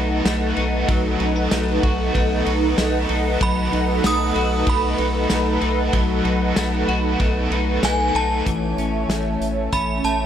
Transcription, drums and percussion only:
0.26 snare loud
0.26 ride medium
0.26 tambourine medium
0.57 ride soft
0.88 kick loud
0.88 ride medium
1.20 ride soft
1.51 snare loud
1.51 ride medium
1.51 tambourine medium
1.83 kick medium
1.83 ride soft
2.15 kick medium
2.15 ride soft
2.46 ride soft
2.78 snare loud
2.78 ride medium
2.78 tambourine medium
3.09 ride soft
3.41 kick loud
3.41 ride medium
3.73 ride soft
4.04 snare loud
4.04 ride medium
4.04 tambourine medium
4.36 ride soft
4.67 kick loud
4.67 ride medium
4.98 ride soft
5.30 snare medium
5.30 ride medium
5.30 tambourine medium
5.61 ride soft
5.93 kick loud
5.93 ride medium
6.25 ride soft
6.56 snare loud
6.56 ride medium
6.56 tambourine medium
6.89 ride soft
7.20 kick medium
7.20 ride soft
7.52 ride soft
7.83 snare medium
7.83 ride medium
7.83 tambourine medium
8.15 ride soft
8.46 kick medium
8.46 closed hi-hat medium
8.78 closed hi-hat soft
9.10 snare loud
9.10 closed hi-hat medium
9.42 closed hi-hat medium
9.72 kick medium
9.72 closed hi-hat medium
10.04 closed hi-hat soft

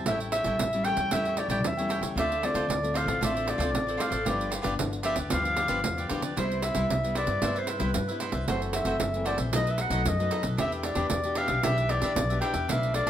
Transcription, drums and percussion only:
0.06 pandeiro medium
0.20 pandeiro soft
0.32 pandeiro medium
0.44 pandeiro medium
0.59 pandeiro medium
0.73 pandeiro soft
0.84 pandeiro medium
0.97 pandeiro medium
1.11 pandeiro medium
1.25 pandeiro soft
1.37 pandeiro medium
1.50 pandeiro medium
1.64 pandeiro medium
1.79 pandeiro soft
1.90 pandeiro medium
2.03 pandeiro medium
2.18 pandeiro medium
2.32 pandeiro soft
2.43 pandeiro medium
2.55 pandeiro medium
2.70 pandeiro medium
2.84 pandeiro soft
2.95 pandeiro medium
3.08 pandeiro medium
3.23 pandeiro medium
3.37 pandeiro soft
3.48 pandeiro medium
3.60 pandeiro medium
3.75 pandeiro medium
3.89 pandeiro soft
4.00 pandeiro medium
4.12 pandeiro medium
4.26 pandeiro medium
4.41 pandeiro soft
4.52 pandeiro medium
4.64 pandeiro medium
4.79 pandeiro medium
4.93 pandeiro soft
5.03 pandeiro medium
5.16 pandeiro medium
5.30 pandeiro medium
5.45 pandeiro soft
5.57 pandeiro medium
5.68 pandeiro medium
5.84 pandeiro medium
5.98 pandeiro soft
6.09 pandeiro medium
6.22 pandeiro medium
6.37 pandeiro medium
6.51 pandeiro soft
6.62 pandeiro medium
6.75 pandeiro medium
6.90 pandeiro medium
7.04 pandeiro soft
7.15 pandeiro medium
7.27 pandeiro medium
7.42 pandeiro medium
7.56 pandeiro soft
7.67 pandeiro medium
7.80 pandeiro medium
7.94 pandeiro medium
8.09 pandeiro soft
8.20 pandeiro medium
8.32 pandeiro medium
8.48 pandeiro medium
8.62 pandeiro soft
8.73 pandeiro medium
8.85 pandeiro medium
9.00 pandeiro medium
9.14 pandeiro soft
9.26 pandeiro medium
9.38 pandeiro medium
9.53 pandeiro medium
9.67 pandeiro soft
9.78 pandeiro medium
9.90 pandeiro medium
10.06 pandeiro medium
10.20 pandeiro soft
10.31 pandeiro medium
10.43 pandeiro medium
10.58 pandeiro medium
10.72 pandeiro soft
10.83 pandeiro medium
10.95 pandeiro medium
11.10 pandeiro medium
11.24 pandeiro soft
11.35 pandeiro medium
11.48 pandeiro medium
11.63 pandeiro medium
11.78 pandeiro soft
11.89 pandeiro medium
12.02 pandeiro medium
12.16 pandeiro medium
12.30 pandeiro soft
12.42 pandeiro medium
12.54 pandeiro medium
12.69 pandeiro medium
12.83 pandeiro soft
12.94 pandeiro medium

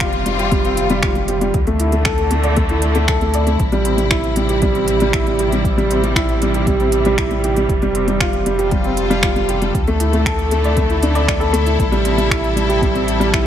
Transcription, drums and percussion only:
0.00 finger snap medium
0.00 kick loud
0.00 closed hi-hat soft
0.13 closed hi-hat soft
0.26 closed hi-hat medium
0.39 closed hi-hat soft
0.52 kick loud
0.52 closed hi-hat soft
0.65 closed hi-hat soft
0.77 closed hi-hat medium
0.90 closed hi-hat soft
1.03 finger snap loud
1.03 kick loud
1.03 closed hi-hat soft
1.15 closed hi-hat soft
1.28 closed hi-hat medium
1.41 closed hi-hat soft
1.54 kick loud
1.54 closed hi-hat soft
1.67 closed hi-hat soft
1.80 closed hi-hat medium
1.92 closed hi-hat soft
2.05 finger snap loud
2.05 kick loud
2.05 closed hi-hat soft
2.18 closed hi-hat soft
2.31 closed hi-hat medium
2.44 closed hi-hat soft
2.57 kick loud
2.57 closed hi-hat soft
2.69 closed hi-hat soft
2.82 closed hi-hat medium
2.95 closed hi-hat soft
3.08 finger snap medium
3.08 kick loud
3.08 closed hi-hat soft
3.21 closed hi-hat soft
3.34 closed hi-hat medium
3.47 closed hi-hat soft
3.60 kick loud
3.60 closed hi-hat soft
3.72 closed hi-hat soft
3.85 closed hi-hat medium
3.98 closed hi-hat soft
4.11 finger snap loud
4.11 kick loud
4.11 closed hi-hat soft
4.24 closed hi-hat soft
4.36 closed hi-hat medium
4.49 closed hi-hat soft
4.62 kick loud
4.62 closed hi-hat soft
4.75 closed hi-hat soft
4.88 closed hi-hat medium
5.00 closed hi-hat soft
5.13 finger snap medium
5.13 kick loud
5.13 closed hi-hat soft
5.27 closed hi-hat soft
5.39 closed hi-hat medium
5.52 closed hi-hat soft
5.64 kick medium
5.64 closed hi-hat soft
5.78 closed hi-hat soft
5.91 closed hi-hat medium
6.04 closed hi-hat soft
6.16 finger snap medium
6.16 kick loud
6.16 closed hi-hat soft
6.29 closed hi-hat soft
6.42 closed hi-hat medium
6.54 closed hi-hat soft
6.67 kick medium
6.67 closed hi-hat soft
6.80 closed hi-hat soft
6.92 closed hi-hat medium
7.05 closed hi-hat soft
7.18 finger snap medium
7.18 kick loud
7.18 closed hi-hat soft
7.31 closed hi-hat soft
7.44 closed hi-hat medium
7.56 closed hi-hat soft
7.69 kick loud
7.69 closed hi-hat soft
7.82 closed hi-hat soft
7.95 closed hi-hat medium
8.08 closed hi-hat soft
8.20 finger snap loud
8.20 kick loud
8.20 closed hi-hat soft
8.33 closed hi-hat soft
8.46 closed hi-hat medium
8.59 closed hi-hat soft
8.71 kick loud
8.71 closed hi-hat soft
8.84 closed hi-hat soft
8.97 closed hi-hat medium
9.11 closed hi-hat soft
9.23 finger snap medium
9.23 kick loud
9.23 closed hi-hat soft
9.36 closed hi-hat soft
9.49 closed hi-hat medium
9.62 closed hi-hat soft
9.74 kick loud
9.74 closed hi-hat soft
9.87 closed hi-hat soft
10.00 closed hi-hat medium
10.13 closed hi-hat soft
10.26 finger snap loud
10.26 kick loud
10.26 closed hi-hat soft
10.39 closed hi-hat soft
10.51 closed hi-hat medium
10.64 closed hi-hat soft
10.77 kick medium
10.77 closed hi-hat soft
10.90 closed hi-hat soft
11.03 closed hi-hat medium
11.15 closed hi-hat soft
11.28 finger snap medium
11.28 kick loud
11.28 closed hi-hat soft
11.41 closed hi-hat soft
11.54 closed hi-hat medium
11.66 closed hi-hat soft
11.79 kick loud
11.79 closed hi-hat soft
11.92 closed hi-hat soft
12.05 closed hi-hat medium
12.18 closed hi-hat soft
12.31 finger snap loud
12.31 kick loud
12.31 closed hi-hat soft
12.44 closed hi-hat soft
12.57 closed hi-hat medium
12.70 closed hi-hat soft
12.82 kick loud
12.82 closed hi-hat soft
12.95 closed hi-hat soft
13.08 closed hi-hat medium
13.21 closed hi-hat soft
13.33 finger snap medium
13.33 kick loud
13.33 closed hi-hat soft

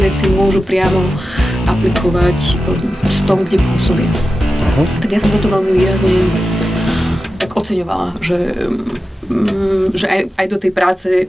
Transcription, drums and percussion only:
0.01 kick loud
0.29 kick medium
0.29 open hi-hat medium
0.84 snare loud
0.84 open hi-hat medium
1.39 kick loud
1.39 open hi-hat medium
1.66 kick loud
1.94 snare loud
1.94 open hi-hat medium
2.21 kick loud
2.49 kick medium
2.49 open hi-hat medium
3.04 snare loud
3.04 open hi-hat medium
3.59 kick loud
3.59 open hi-hat medium
3.86 kick loud
4.13 snare loud
4.13 open hi-hat medium
4.41 kick loud
4.68 kick loud
4.68 open hi-hat medium
5.22 snare loud
5.22 open hi-hat medium
5.79 snare medium
6.06 snare medium
6.20 snare medium
6.34 snare medium
6.61 snare loud
6.75 snare loud
6.87 snare loud
6.87 floor tom loud
6.87 splash medium

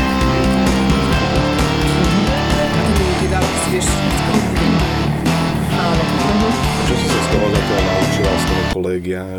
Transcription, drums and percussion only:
0.21 kick loud
0.21 china medium
0.44 kick medium
0.66 kick loud
0.66 snare loud
0.66 china medium
0.90 kick medium
1.12 kick loud
1.12 china medium
1.36 kick medium
1.59 kick loud
1.59 snare loud
1.59 china medium
1.82 kick medium
2.04 kick loud
2.04 china medium
2.27 kick medium
2.50 kick loud
2.50 snare medium
2.74 mid tom loud
2.85 floor tom medium
2.96 kick loud
2.96 crash loud
3.42 snare loud
3.42 open hi-hat medium
3.88 kick loud
3.88 open hi-hat medium
4.11 kick loud
4.34 snare loud
4.34 open hi-hat medium
4.57 kick loud
4.79 kick loud
4.79 open hi-hat medium
5.26 snare loud
5.26 open hi-hat medium
5.72 high tom medium
5.95 kick medium
6.18 snare medium
6.29 kick medium
6.40 kick medium
6.53 snare medium
6.64 kick loud
6.64 crash loud
6.87 kick medium
7.10 snare loud
7.10 open hi-hat medium
7.32 kick medium
7.55 kick loud
7.55 open hi-hat medium
7.78 kick loud
8.02 snare loud
8.02 open hi-hat medium
8.24 kick loud
8.47 kick loud
8.47 open hi-hat medium

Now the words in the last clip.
kolegium na to na Čiže, A ten, tie dva roky si vieš skoubiť do toho jedného full timeu. Áno. Mhm. A čo si sa z toho zatiaľ naučila, z toho kolegia?